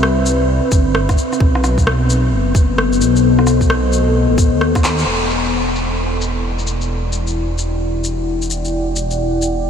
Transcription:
Already playing: C2 C4 B4 D5 E5
0.03 cross-stick
0.26 shaker
0.72 G1, kick, shaker
0.95 cross-stick
1.09 kick, cross-stick, shaker
1.18 shaker
1.33 cross-stick, shaker
1.40 B1 B3, kick
1.55 cross-stick
1.60 A4, cross-stick, shaker
1.78 kick, shaker
1.84 D#5, cross-stick
1.92 C5
2.10 shaker
2.32 F#1
2.55 kick, shaker
2.78 cross-stick
2.93 shaker
3.00 B1, shaker
3.16 shaker
3.39 cross-stick
3.47 cross-stick, shaker
3.61 kick, shaker
3.70 cross-stick
3.93 shaker
4.30 A1
4.38 kick, shaker
4.52 D#2
4.61 cross-stick
4.75 kick, cross-stick, shaker
4.84 clap, shaker
4.99 shaker
5.06 E1 E4
5.22 D5
5.28 F#5, shaker
5.44 shaker
5.61 G5
5.76 shaker
6.21 shaker
6.59 shaker
6.67 shaker
6.81 shaker
7.12 shaker
7.27 shaker
7.58 shaker
8.04 shaker
8.42 shaker
8.50 shaker
8.65 shaker
8.96 shaker
9.11 shaker
9.42 shaker

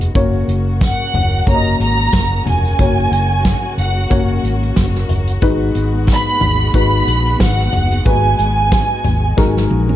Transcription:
Already playing: G#3 B3 D#4 F#4 B4
0.01 closed hi-hat
0.15 F#1 C#3 A#3 C#4 F#4 C#5, kick, closed hi-hat
0.48 F#1, closed hi-hat
0.81 F#5, kick, snare, closed hi-hat, tambourine
1.14 F#1, closed hi-hat, floor tom
1.47 F#1 A#3 C#4 F#4 C#5 A#5, kick, closed hi-hat
1.55 D#5
1.80 G#1 A#5, closed hi-hat
2.12 F#1, kick, snare, closed hi-hat, tambourine
2.45 F1 G#5, closed hi-hat, floor tom
2.65 closed hi-hat
2.79 F#1 A#3 C#4 F#4 C#5, kick, closed hi-hat
3.11 F#1, closed hi-hat
3.45 kick, snare, closed hi-hat, tambourine
3.78 F#1 F#5, closed hi-hat
4.10 F#1 A#3 C#4 F#4 C#5, kick, closed hi-hat
4.43 G#1, closed hi-hat
4.63 closed hi-hat
4.76 F#1, kick, snare, closed hi-hat, tambourine
4.95 snare
5.09 F#1, closed hi-hat, floor tom
5.27 closed hi-hat
5.42 G#1 G#2 G#3 B3 D#4 F#4 B4, kick, closed hi-hat
5.75 G#1, closed hi-hat
6.07 kick, snare, closed hi-hat, tambourine
6.12 B5
6.41 G#1, closed hi-hat, floor tom
6.74 G#1 G#3 D#4 F#4 B4 B5, kick, closed hi-hat
7.07 A#1, closed hi-hat
7.26 closed hi-hat
7.40 G#1 F#5, kick, snare, closed hi-hat, tambourine
7.59 snare
7.73 F#1, closed hi-hat, floor tom
7.91 closed hi-hat
8.05 G#1 G#2 G#3 D#4 F#4 B4 G#5, kick, closed hi-hat
8.39 G#1, closed hi-hat
8.72 kick, snare, closed hi-hat, tambourine
9.04 G#1, closed hi-hat, floor tom
9.37 G#1 G#3 D#4 F#4 A#4, kick, snare
9.57 snare
9.71 A#1, high tom
9.89 high tom

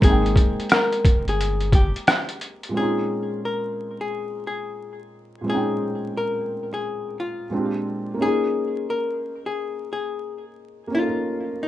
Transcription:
Already playing: G#3
0.00 G#1 A#3 C4, kick, closed hi-hat
0.04 D#4 G#4
0.10 G5
0.26 closed hi-hat
0.36 kick, closed hi-hat
0.60 closed hi-hat
0.70 A#4, cross-stick, closed hi-hat
0.92 closed hi-hat
1.05 kick, closed hi-hat
1.27 G1 G#4, closed hi-hat
1.41 closed hi-hat
1.60 closed hi-hat
1.72 G4, kick, closed hi-hat
1.96 closed hi-hat
2.07 cross-stick, closed hi-hat
2.29 closed hi-hat
2.41 closed hi-hat
2.63 closed hi-hat
2.69 A#2 G#3
2.74 C4 C#4 G#4
2.80 D#4 F4
3.45 A#4
4.01 G#4
4.47 G#4
5.41 A#2 G#3
5.46 C4 C#4 G#4
5.52 D#4 G5
6.17 A#4
6.74 G#4
7.20 F4
7.50 A#2 G#3 C4
7.54 D4 F4 G4
8.14 A#3 C#4
8.21 D#4 F4 G#4
8.28 G#4
8.90 A#4
9.46 G#4
9.93 G#4
10.87 A#3 C#4
10.94 D#4 F4
11.01 A4
11.07 A#4
11.63 D#4

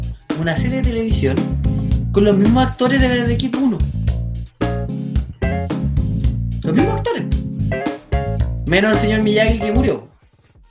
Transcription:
0.03 closed hi-hat
0.30 snare, clap, closed hi-hat
0.43 muted fingered electric bass stroke
0.57 A#1 C#3 F3 G#3 C4, closed hi-hat
0.84 kick, closed hi-hat
0.98 muted fingered electric bass stroke
1.10 F2 C#3 F3 G#3 C4, kick, open hi-hat
1.37 C#3 F3 G#3 C4, snare, clap, closed hi-hat
1.51 C#2
1.64 G#1 C#3 F3 G#3 C4, kick, open hi-hat
1.78 A1
1.91 A#1, kick, closed hi-hat
2.19 closed hi-hat
2.32 C#3 F3 G#3 C4
2.45 G#1, snare, clap, closed hi-hat
2.72 closed hi-hat
2.85 C#3 F3 G#3 C4
2.99 kick, closed hi-hat
3.12 muted fingered electric bass stroke
3.26 G#1, open hi-hat
3.53 snare, clap, closed hi-hat
3.80 C#2, kick, open hi-hat
3.94 A1
4.07 A#1, kick, closed hi-hat
4.35 closed hi-hat
4.61 A#1 G#4 C#5 F5, snare, clap, closed hi-hat
4.88 C#3 F3 G#3 C4, open hi-hat
5.16 kick, closed hi-hat
5.29 muted fingered electric bass stroke
5.42 F2 C#3 F3 G#3 C4 G#4 C#5 F5, kick, open hi-hat
5.70 C#3 F3 G#3 C4, snare, clap, closed hi-hat
5.83 C#2
5.97 G#1 C#3 F3 G#3 C4, kick, open hi-hat
6.11 A1
6.24 A#1, kick, closed hi-hat
6.52 closed hi-hat
6.64 C#3 F3 G#3 C4
6.78 G#1 G#4 C#5 G5, snare, clap, closed hi-hat
7.06 closed hi-hat
7.19 C#3 F3 G#3 C4
7.32 kick, closed hi-hat
7.46 muted fingered electric bass stroke
7.59 G#1, open hi-hat
7.72 G#4 C#5 F5
7.86 snare, clap, closed hi-hat
8.12 C#2 G#4 C#5 F5, kick, open hi-hat
8.26 A1
8.40 A#1, kick, closed hi-hat
8.67 closed hi-hat
8.93 A#1 G#4 C#5 F5, snare, clap, closed hi-hat
9.21 C#3 F3 G#3 C4, closed hi-hat
9.48 kick, closed hi-hat
9.61 G#4 C#5 F5, muted fingered electric bass stroke
9.75 F2 C#3 F3 G#3 C4 C#5, kick, open hi-hat

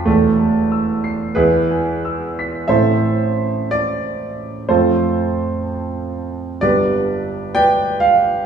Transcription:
0.05 E1 E2 A3
0.39 A5
0.72 E6
1.04 C7
1.35 E2 E4 G#4 B4
1.71 G#5
2.05 E6
2.39 B6
2.68 A1 A3 C4 E4 A4 C5 E5
3.71 D5
4.69 F2 A3 C4 F4 A4 C5
6.61 G1 G3 B3 D4 G4 B4 D5
7.55 B4 D5 G5
8.00 F5

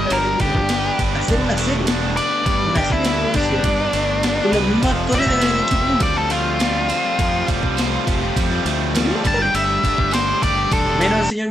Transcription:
Already playing: G3 G4 D#5
0.08 G1 G2 D3 G3 B3 D4, ride
0.13 A#4
0.39 G1 D3 G3 B3 D4 G4, kick, ride
0.54 G1 G3 B3 D4, kick
0.69 G2 D3 G3 B3 D4 B4, snare, ride
0.98 G1 D3 G3 B3 D4 G4, kick, ride
1.14 G3 B3 D4
1.28 E1 D4, kick, ride
1.45 G3 B3 D4
1.58 D3 G3 A3 B3 D4, ride
1.87 G2 D3 G3 B3 D4, snare, ride
2.03 G3 B3 D4
2.17 D3 G3 B3 D4 B4 D5, ride
2.31 G3 B3 D4
2.45 G2 D3 G3 B3 D4, kick, ride
2.75 G1 D3 G3 B3 D4 G4, kick, ride
2.90 D2 G3 B3 D4 E4, kick
3.05 G2 D3 G3 B3 D4 B4, snare, ride
3.34 G1 D3 G3 B3 D4 G4, kick, ride
3.49 G3 B3 D4
3.64 G2 D4, kick, ride
3.79 G3 B3 D4
3.93 G1 D3 G3 A3 B3 D4, ride
4.23 G2 D3 G3 B3 D4, snare, ride
4.39 G3 B3 D4
4.52 C2 D3 G3 B3 D4 B4, ride
4.69 G3 B3 D4
4.82 F1 F3 A3 C4 F4, kick, ride
5.11 F1 F3 G3 A3 C4 F4 E5, kick, ride, tambourine
5.26 F1 A3 C4 F4, kick
5.41 F3 A3 C4 F4 C5, snare, ride, tambourine
5.71 F1 F3 A3 C4 F4 G4, kick, ride
5.86 A3 C4 F4
6.00 D2 G3 D5, kick, ride, tambourine
6.15 A3 C4 F4 A4
6.30 F3 A3 C4 F4, ride, tambourine
6.59 F3 G3 A3 C4 F4, snare, ride, tambourine
6.75 A3 C4 F4
6.89 F3 A3 C4 F4 C5, ride, tambourine
7.04 A3 C4 F4
7.18 F2 F3 A3 C4 F4, kick, ride
7.46 F1 F3 G3 A3 C4 F4, kick, ride, tambourine
7.62 C2 A3 C4 F4, kick
7.77 F3 A3 C4 F4 C5, snare, ride, tambourine
8.06 F1 F3 A3 C4 F4 G4, kick, ride
8.22 A3 C4 F4
8.36 F2 G3, kick, ride, tambourine
8.51 A3 C4 F4
8.64 D2 F3 A3 C4 F4, ride, tambourine
8.94 F3 G3 A3 C4 F4, snare, ride, tambourine
9.09 A3 C4 F4
9.23 G1 G3 A3 D4 G4 A5, kick, ride, tambourine
9.38 A3 D4 G4
9.42 G5
9.53 G1 G3 A3 D4 G4 E5, ride
9.82 G1 G3 A3 D4 G4, kick, ride, tambourine
9.97 G1 A3 D4 G4, kick
10.11 G3 A3 D4 G4 C5 D5, snare, ride, tambourine
10.41 G1 G3 A3 D4 G4 D5, kick, ride
10.57 A3 D4 G4
10.71 E1 D4 A4, kick, ride, tambourine
10.85 A3 D4 G4
11.00 G3 A3 D4 G4, ride

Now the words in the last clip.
Karate Kid 1, hacer una serie. Una serie de televisión con los mismos actores de Karate Kid 1. Los mismos actores. Menos el señor